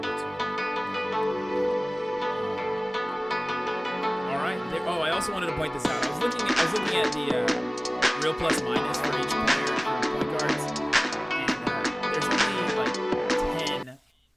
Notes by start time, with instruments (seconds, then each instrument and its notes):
Already playing: synth texture A4
0.03 detuned saw bass G1, string section G3 D4 A4 B4, koto B3
0.40 koto B3
0.58 koto B3
0.76 koto B3
0.94 koto B4
1.05 vibraphone A4
1.12 koto A3
1.30 vibraphone F#4
1.41 vibraphone F#4
1.49 vibraphone B4
1.59 vibraphone B4
2.21 koto B3
2.58 koto B2
2.94 detuned saw bass F#1, string section F#3 C#4 F#4, koto B3
3.31 koto B3
3.49 koto B3
3.67 koto B3
3.85 koto B4
4.03 koto A3
5.12 koto B3
5.48 koto B2
5.85 detuned saw bass B1, string section B3 D4 F#4, koto B3, kick, crash
6.03 snare, closed hi-hat
6.21 koto B3
6.32 closed hi-hat
6.39 koto B3, closed hi-hat
6.50 snare
6.58 detuned saw bass A1, koto B3, clap
6.76 koto B4, closed hi-hat
6.86 vibraphone A4, kick, clap
6.94 koto A3
7.05 snare
7.12 closed hi-hat
7.30 detuned saw bass B1, vibraphone B4, kick
7.49 snare, closed hi-hat
7.78 closed hi-hat
7.85 closed hi-hat
8.03 koto B3, clap, snare
8.22 closed hi-hat
8.40 detuned saw bass B1, koto B2
8.50 vibraphone A4, snare
8.57 vibraphone A4, kick, closed hi-hat
8.76 detuned saw bass D2, string section D3 A3 E4, koto B3, kick
8.94 closed hi-hat
9.05 snare
9.12 koto B3
9.23 closed hi-hat
9.31 koto B3, closed hi-hat
9.49 detuned saw bass A1, koto B3, clap, snare
9.67 koto B4, closed hi-hat
9.77 kick, clap
9.85 koto A3
10.03 snare, closed hi-hat
10.21 detuned saw bass D2, kick
10.39 closed hi-hat
10.50 snare
10.68 closed hi-hat
10.76 closed hi-hat
10.94 koto B3, clap
11.05 snare
11.12 detuned saw bass A1, closed hi-hat
11.31 koto F#4
11.49 kick, snare, closed hi-hat
11.67 detuned saw bass G1, string section G3 D4 A4 B4, koto B3, kick
11.85 snare, closed hi-hat
12.03 koto B3
12.14 closed hi-hat
12.21 koto B3, closed hi-hat
12.32 snare
12.39 detuned saw bass E1, koto B3, clap
12.58 koto B4
12.68 vibraphone A4, kick, clap
12.76 koto A3
12.87 snare
12.94 vibraphone F#4, closed hi-hat
13.04 vibraphone F#4
13.12 detuned saw bass G1, vibraphone B4, kick
13.22 vibraphone B4
13.30 snare, closed hi-hat
13.59 closed hi-hat
13.67 closed hi-hat